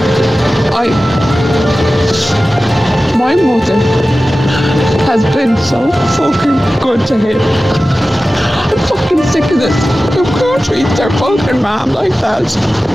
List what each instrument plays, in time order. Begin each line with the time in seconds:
Already playing: guzheng C4 F4 G4 A4, accordion C5
0.15 guzheng C4
0.37 guzheng A4, accordion D5
0.72 accordion E5
0.84 guzheng D4
1.30 guzheng A4, accordion F5
1.53 guzheng C4
1.64 accordion D5
1.76 guzheng A4
2.10 accordion E5
2.22 guzheng C4, accordion F5
2.45 guzheng F4
2.55 accordion G5
2.69 guzheng C4, accordion A5
3.15 guzheng A4
3.38 guzheng C4
3.62 guzheng A4
4.08 guzheng D4
4.54 guzheng A4
4.78 guzheng C4
5.01 guzheng A4
5.24 accordion G5
5.47 guzheng C4, accordion F5
5.70 guzheng F4
5.93 guzheng C4, accordion E5
6.40 guzheng F4
6.61 guzheng C4, accordion D5
6.84 accordion C5
7.09 guzheng A4
7.31 guzheng C4, accordion C5
7.56 guzheng F4
7.76 accordion E5
8.02 guzheng C4
8.22 guzheng F4, accordion D5
8.69 guzheng C4, accordion C5
8.95 guzheng F4
9.17 guzheng D4, accordion D5
9.63 guzheng G4, accordion E5
9.87 guzheng D4
10.10 accordion F5
10.33 guzheng A#4
10.56 guzheng D4
10.80 guzheng G4
11.26 guzheng D4
11.49 guzheng G4